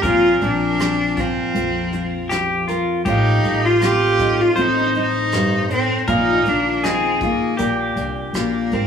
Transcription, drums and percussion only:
0.03 kick, closed hi-hat
0.41 closed hi-hat
0.79 cross-stick, closed hi-hat
1.17 kick, closed hi-hat
1.55 closed hi-hat
1.93 closed hi-hat
2.30 cross-stick, closed hi-hat
2.68 closed hi-hat
3.05 kick, closed hi-hat
3.44 closed hi-hat
3.81 cross-stick, closed hi-hat
4.19 kick, closed hi-hat
4.56 closed hi-hat
4.95 closed hi-hat
5.32 cross-stick, closed hi-hat
5.70 closed hi-hat
6.08 kick, closed hi-hat
6.45 closed hi-hat
6.84 cross-stick, closed hi-hat
7.21 kick, closed hi-hat
7.58 closed hi-hat
7.97 closed hi-hat
8.34 cross-stick, closed hi-hat
8.71 closed hi-hat

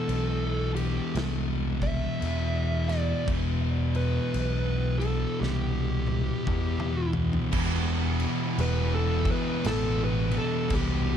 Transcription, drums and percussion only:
0.09 crash
0.76 crash
1.15 snare, crash
1.82 kick, crash
2.22 crash
2.89 snare, crash
3.28 kick, crash
3.95 crash
4.34 crash
5.01 crash
5.43 snare
6.07 high tom
6.47 kick, mid tom
6.80 mid tom
7.13 floor tom
7.33 floor tom
7.53 kick, crash
8.20 crash
8.58 crash
9.25 kick, crash
9.64 snare, crash
10.31 crash
10.70 kick, crash

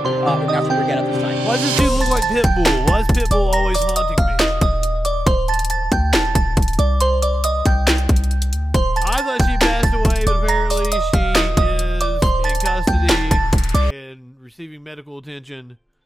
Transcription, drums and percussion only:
1.79 kick, closed hi-hat, crash
2.01 closed hi-hat
2.06 closed hi-hat
2.11 closed hi-hat
2.17 closed hi-hat
2.22 closed hi-hat
2.44 kick, closed hi-hat
2.66 snare, clap, closed hi-hat
2.88 kick, closed hi-hat
3.09 kick, closed hi-hat
3.15 closed hi-hat
3.20 closed hi-hat
3.25 closed hi-hat
3.31 closed hi-hat
3.53 closed hi-hat
3.74 closed hi-hat, open hi-hat
3.82 closed hi-hat
3.89 closed hi-hat
3.96 closed hi-hat
4.18 kick, closed hi-hat
4.39 snare, clap, closed hi-hat
4.61 kick, closed hi-hat
4.83 closed hi-hat
5.05 closed hi-hat
5.27 kick, closed hi-hat
5.48 closed hi-hat
5.54 closed hi-hat
5.59 closed hi-hat
5.65 closed hi-hat
5.70 closed hi-hat
5.92 kick, closed hi-hat
6.13 snare, clap, closed hi-hat
6.35 kick, closed hi-hat
6.57 kick, closed hi-hat
6.62 closed hi-hat
6.68 closed hi-hat
6.73 closed hi-hat
6.79 closed hi-hat
7.00 closed hi-hat
7.22 closed hi-hat
7.44 closed hi-hat
7.66 kick, closed hi-hat
7.87 snare, clap, closed hi-hat
7.98 closed hi-hat
8.09 kick, closed hi-hat
8.16 closed hi-hat
8.24 closed hi-hat
8.31 closed hi-hat
8.42 closed hi-hat
8.53 closed hi-hat
8.74 kick, closed hi-hat
8.96 closed hi-hat
9.02 closed hi-hat
9.07 closed hi-hat
9.12 closed hi-hat
9.18 closed hi-hat
9.40 kick, closed hi-hat
9.61 snare, clap, closed hi-hat
9.83 kick, closed hi-hat
10.05 kick, closed hi-hat
10.10 closed hi-hat
10.16 closed hi-hat
10.21 closed hi-hat
10.27 closed hi-hat
10.48 closed hi-hat
10.70 closed hi-hat, open hi-hat
10.77 closed hi-hat
10.85 closed hi-hat
10.92 closed hi-hat
11.13 kick, closed hi-hat
11.35 snare, clap, closed hi-hat
11.57 kick, closed hi-hat
11.79 closed hi-hat
12.01 closed hi-hat
12.22 kick, closed hi-hat
12.44 closed hi-hat
12.49 closed hi-hat
12.55 closed hi-hat
12.60 closed hi-hat
12.66 closed hi-hat
12.87 kick, closed hi-hat
13.09 snare, clap, closed hi-hat
13.31 kick, closed hi-hat
13.53 kick, closed hi-hat
13.58 closed hi-hat
13.64 closed hi-hat
13.69 closed hi-hat
13.75 closed hi-hat

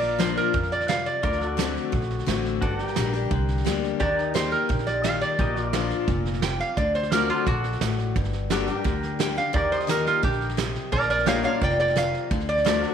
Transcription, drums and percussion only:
0.03 snare
0.20 snare, hi-hat pedal
0.37 snare
0.54 kick, snare
0.63 snare
0.72 snare
0.80 snare
0.89 snare, hi-hat pedal
1.07 snare
1.24 kick, snare
1.33 snare
1.41 snare
1.59 snare, hi-hat pedal
1.76 snare
1.93 kick, snare
2.02 snare
2.10 snare
2.19 snare
2.28 snare, hi-hat pedal
2.45 snare
2.62 kick, snare
2.79 snare
2.88 snare
2.96 snare, hi-hat pedal
3.13 snare
3.31 kick, snare
3.48 snare
3.58 snare
3.66 snare, hi-hat pedal
3.84 snare
4.01 kick, snare
4.19 snare
4.35 snare, hi-hat pedal
4.53 snare
4.70 kick, snare
4.79 snare
4.87 snare
5.04 snare, hi-hat pedal
5.22 snare
5.39 kick, snare
5.56 snare
5.73 snare, hi-hat pedal
5.90 snare
6.08 kick, snare
6.25 snare
6.34 snare
6.42 snare, hi-hat pedal
6.60 snare
6.77 kick, snare
6.95 snare
7.03 snare
7.12 snare, hi-hat pedal
7.29 snare
7.47 kick, snare
7.64 snare
7.73 snare
7.81 snare, hi-hat pedal
7.98 snare
8.15 kick, snare
8.24 snare
8.33 snare
8.50 snare, hi-hat pedal
8.68 snare
8.85 kick, snare
9.03 snare
9.20 snare, hi-hat pedal
9.37 snare
9.54 kick, snare
9.72 snare
9.80 snare
9.89 snare, hi-hat pedal
10.06 snare
10.23 kick, snare
10.33 snare
10.41 snare
10.49 snare
10.58 snare, hi-hat pedal
10.75 snare
10.92 kick, snare
11.01 snare
11.10 snare
11.18 snare
11.27 snare, hi-hat pedal
11.44 snare
11.62 kick, snare
11.70 snare
11.79 snare
11.88 snare
11.96 snare, hi-hat pedal
12.14 snare
12.31 kick, snare
12.40 snare
12.49 snare
12.57 snare
12.66 snare, hi-hat pedal
12.83 snare

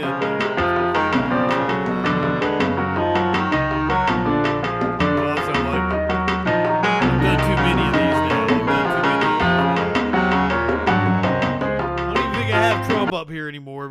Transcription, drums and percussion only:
0.03 high bongo, high conga
0.21 high bongo, high conga, high timbale
0.39 high bongo, high conga, high timbale
0.58 high bongo, high conga, high timbale
0.76 high bongo, high conga
0.95 high conga, high timbale
1.13 high bongo, low bongo, high conga, high timbale, low timbale
1.31 high bongo, high conga
1.49 high bongo, high conga, high timbale
1.67 high bongo, high conga, high timbale
1.86 high bongo, high conga
2.04 high bongo, high conga, low conga, high timbale
2.23 high bongo, high conga, low conga
2.42 high conga, high timbale
2.60 high bongo, low bongo, high conga, high timbale, low timbale
2.78 high bongo, high conga
2.96 high bongo, high conga
3.14 high bongo, high conga, high timbale
3.33 high bongo, high conga, high timbale
3.52 high bongo, high conga, high timbale
3.71 high bongo, high conga
3.89 high conga, high timbale
4.07 high bongo, low bongo, high conga, high timbale
4.26 high bongo, high conga
4.44 high bongo, high conga, high timbale
4.62 high bongo, high conga, high timbale
4.81 high bongo, high conga
4.99 high bongo, high conga, low conga, high timbale
5.17 high bongo, high conga
5.36 high conga, high timbale
5.54 high bongo, low bongo, high conga, high timbale
5.72 high bongo, high conga
5.90 high bongo, high conga
6.09 high bongo, high conga, high timbale
6.28 high bongo, high conga, high timbale
6.46 high bongo, high conga, high timbale
6.65 high bongo, high conga
6.83 high conga, high timbale
7.01 high bongo, low bongo, high conga, high timbale, low timbale
7.19 high bongo, high conga
7.38 high bongo, high timbale
7.56 high bongo, high conga, high timbale
7.74 high bongo, high conga
7.93 high bongo, high conga, low conga, high timbale
8.12 high bongo, high conga
8.30 high timbale
8.48 high bongo, low bongo, high conga, high timbale, low timbale
8.67 high bongo, high conga
8.85 high bongo
9.03 high bongo, high conga, high timbale
9.21 high bongo, high conga, high timbale
9.40 high bongo, high conga, high timbale
9.58 high bongo, high conga
9.76 high conga, high timbale
9.95 high bongo, low bongo, high conga, high timbale
10.13 high bongo, high conga
10.31 high bongo, high conga, high timbale
10.50 high bongo, high conga, high timbale
10.68 high bongo, high conga
10.86 high bongo, high conga, low conga, high timbale
11.06 low bongo, high conga, low conga
11.23 low bongo, high conga, high timbale
11.42 low bongo, high conga, high timbale
11.61 low bongo
11.79 high bongo, high conga
11.97 high bongo, high conga, high timbale
12.15 high bongo, high conga, high timbale
12.34 high bongo, high conga, high timbale
12.52 high bongo, high conga
12.70 high conga, high timbale
12.89 high bongo, low bongo, high conga, high timbale, low timbale
13.06 high conga

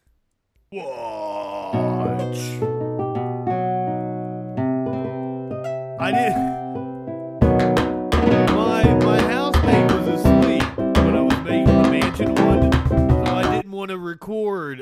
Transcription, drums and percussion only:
7.42 cajon bass
7.60 cajon slap, clap
7.77 cajon slap, clap
7.96 cajon slap
8.12 cajon bass, cajon slap, clap
8.48 cajon slap, clap
8.83 cajon bass
9.01 cajon slap, clap
9.19 cajon slap, clap
9.54 cajon bass, cajon slap, clap
9.89 cajon slap, clap
10.25 cajon bass
10.43 cajon slap, clap
10.60 cajon slap, clap
10.95 cajon bass, cajon slap, clap
11.31 cajon slap, clap
11.66 cajon bass
11.84 cajon slap, clap
12.02 cajon slap, clap
12.14 cajon slap
12.26 cajon slap
12.37 clap
12.50 cajon bass
12.62 cajon bass
12.73 cajon bass, clap
12.85 cajon bass
12.97 cajon bass
13.10 cajon bass
13.26 clap
13.44 cajon slap, clap

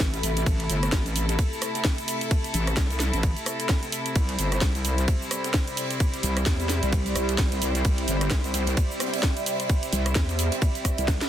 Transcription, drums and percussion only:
0.00 kick, snare, closed hi-hat, ride, cabasa
0.13 snare, closed hi-hat, cabasa
0.23 closed hi-hat, open hi-hat, cabasa
0.37 closed hi-hat, cabasa
0.46 kick, closed hi-hat, ride, cabasa
0.60 closed hi-hat
0.70 closed hi-hat, open hi-hat, cabasa
0.83 cross-stick, closed hi-hat, cabasa
0.92 kick, snare, closed hi-hat, ride, cabasa
1.06 closed hi-hat, cabasa
1.16 closed hi-hat, open hi-hat, cabasa
1.29 closed hi-hat, cabasa
1.39 kick, closed hi-hat, ride, cabasa
1.53 cabasa
1.61 cross-stick, closed hi-hat, open hi-hat, cabasa
1.74 snare, closed hi-hat, cabasa
1.85 kick, snare, closed hi-hat, ride, cabasa
1.98 closed hi-hat, cabasa
2.08 open hi-hat, cabasa
2.21 closed hi-hat, cabasa
2.31 kick, closed hi-hat, ride, cabasa
2.44 closed hi-hat, cabasa
2.54 closed hi-hat, open hi-hat, cabasa
2.67 cross-stick, closed hi-hat, cabasa
2.77 kick, snare, closed hi-hat, ride, cabasa
2.90 closed hi-hat, cabasa
3.00 snare, closed hi-hat, open hi-hat, cabasa
3.13 snare, closed hi-hat, cabasa
3.23 kick, closed hi-hat, ride, cabasa
3.37 closed hi-hat, cabasa
3.46 cross-stick, closed hi-hat, open hi-hat, cabasa
3.60 closed hi-hat, cabasa
3.69 kick, snare, closed hi-hat, ride, cabasa
3.83 snare, closed hi-hat, cabasa
3.92 closed hi-hat, open hi-hat, cabasa
4.06 closed hi-hat, cabasa
4.15 kick, closed hi-hat, ride, cabasa
4.29 closed hi-hat
4.39 closed hi-hat, open hi-hat, cabasa
4.52 cross-stick, closed hi-hat, cabasa
4.61 kick, snare, closed hi-hat, ride, cabasa
4.75 closed hi-hat, cabasa
4.84 closed hi-hat, open hi-hat, cabasa
4.98 closed hi-hat, cabasa
5.08 kick, closed hi-hat, ride, cabasa
5.22 cabasa
5.31 cross-stick, closed hi-hat, open hi-hat, cabasa
5.44 snare, closed hi-hat, cabasa
5.54 kick, snare, closed hi-hat, ride, cabasa
5.67 closed hi-hat, cabasa
5.77 open hi-hat, cabasa
5.91 closed hi-hat, cabasa
6.00 kick, ride, cabasa
6.14 closed hi-hat, cabasa
6.23 closed hi-hat, open hi-hat, cabasa
6.37 cross-stick, closed hi-hat, cabasa
6.46 kick, snare, closed hi-hat, ride, cabasa
6.60 closed hi-hat, cabasa
6.69 snare, closed hi-hat, open hi-hat, cabasa
6.83 snare, closed hi-hat, cabasa
6.92 kick, closed hi-hat, ride, cabasa
7.06 closed hi-hat, cabasa
7.15 cross-stick, closed hi-hat, open hi-hat, cabasa
7.29 closed hi-hat, cabasa
7.38 kick, snare, closed hi-hat, ride, cabasa
7.51 snare, closed hi-hat, cabasa
7.62 closed hi-hat, open hi-hat, cabasa
7.75 closed hi-hat, cabasa
7.85 kick, closed hi-hat, ride, cabasa
7.98 closed hi-hat
8.08 closed hi-hat, open hi-hat, cabasa
8.21 cross-stick, closed hi-hat, cabasa
8.30 kick, snare, closed hi-hat, ride, cabasa
8.44 closed hi-hat, cabasa
8.54 snare, closed hi-hat, open hi-hat, cabasa
8.67 snare, closed hi-hat, cabasa
8.77 kick, closed hi-hat, ride, cabasa
8.91 cabasa
9.00 cross-stick, snare, closed hi-hat, open hi-hat, cabasa
9.06 snare, closed hi-hat
9.13 snare, closed hi-hat, cabasa
9.18 snare, closed hi-hat
9.23 kick, snare, ride, cabasa
9.37 closed hi-hat, cabasa
9.46 open hi-hat, cabasa
9.60 closed hi-hat, cabasa
9.69 kick, closed hi-hat, ride, cabasa
9.83 closed hi-hat, cabasa
9.93 closed hi-hat, open hi-hat, cabasa
10.06 cross-stick, closed hi-hat, cabasa
10.15 kick, snare, closed hi-hat, ride, cabasa
10.29 closed hi-hat, cabasa
10.39 closed hi-hat, open hi-hat, cabasa
10.52 snare, closed hi-hat, cabasa
10.62 kick, ride, cabasa
10.75 closed hi-hat, cabasa
10.85 kick, cross-stick, closed hi-hat, open hi-hat, cabasa
10.98 closed hi-hat, cabasa
11.08 kick, snare, closed hi-hat, ride, cabasa
11.21 snare, closed hi-hat, cabasa

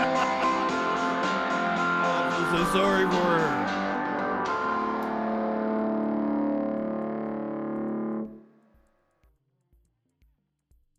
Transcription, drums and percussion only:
0.15 closed hi-hat
0.42 closed hi-hat
0.69 kick, closed hi-hat
0.96 kick, closed hi-hat
1.23 snare, closed hi-hat
1.50 closed hi-hat
1.76 kick, closed hi-hat
2.04 closed hi-hat
2.30 closed hi-hat
2.57 kick, closed hi-hat
2.84 kick, closed hi-hat
3.11 snare, closed hi-hat
3.39 closed hi-hat
3.66 snare
3.92 high tom
4.05 mid tom
4.19 mid tom
4.45 kick, ride

